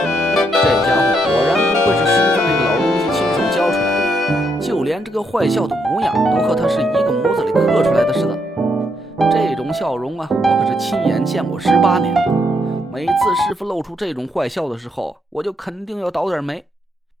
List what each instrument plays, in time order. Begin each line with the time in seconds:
0.02 grand piano E2, saxophone section G3 D4 E4 B4
0.32 grand piano G3 D4 E4, saxophone section B3 E4 G4 D5
0.53 saxophone section D4 G4 B4 E5
0.63 grand piano B1 B2
0.83 saxophone section E4 B4 D5 G5
0.93 grand piano G3 D4 E4
1.14 saxophone section D4 G4 B4 E5
1.24 grand piano D#2, saxophone section A#3 F4 G4 C#5
1.55 grand piano F3 G3 C#4 D#4, saxophone section C#4 G4 A#4 D#5
1.75 saxophone section C#4 G4 A#4 F5
1.85 grand piano A#1 A#2
2.06 saxophone section F4 A#4 C#5 G5
2.16 grand piano F3 G3 C#4 D#4
2.37 saxophone section A3 E4 F4 B4
2.47 grand piano D2
2.77 grand piano F3 G3 C4 D4 E4, saxophone section F3 C4 E4 A4
3.08 grand piano A1, saxophone section C4 F4 A4 D5
3.38 grand piano F3 G3 C4 D4 E4, saxophone section A3 E4 F4 C5
3.57 saxophone section G3 D4 F4 B4
3.67 grand piano G2
3.98 grand piano G3 B3 F4
4.28 grand piano D2 D3
4.59 grand piano G3 B3 F4
5.40 grand piano C3 A3 E4
5.71 grand piano F5
5.85 grand piano G5
6.02 grand piano G#5
6.13 grand piano B2 A3 D#4 A5
6.26 grand piano F#5
6.36 grand piano D#5
6.46 grand piano B4
6.63 grand piano C#5
6.76 grand piano D#5
6.95 grand piano C#5
7.06 grand piano B4
7.25 grand piano A#4
7.38 grand piano A4
7.54 grand piano E3 G3 D4 C5
7.68 grand piano E5
7.85 grand piano C#5
7.98 grand piano D5
8.15 grand piano E3 G3 D4
8.56 grand piano B2 A3 D4
9.18 grand piano E3 G#3 D4 G5
9.69 grand piano E5
10.30 grand piano A2 G3 C4
10.44 grand piano G5
10.93 grand piano E5
11.04 grand piano D3 F3 C4
11.65 grand piano G2 F3 B3 G5
12.16 grand piano F5
12.26 grand piano C3 E3 A3
13.08 grand piano G5
13.21 grand piano B5
13.39 grand piano G#5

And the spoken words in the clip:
这家伙果然不愧是师傅那个老东西亲手教出来的，就连这个坏笑的模样都和他是一个模子里刻出来的似的。这种笑容啊，我可是亲眼见过十八年了。每次师傅露出这种坏笑的时候，我就肯定要倒点霉。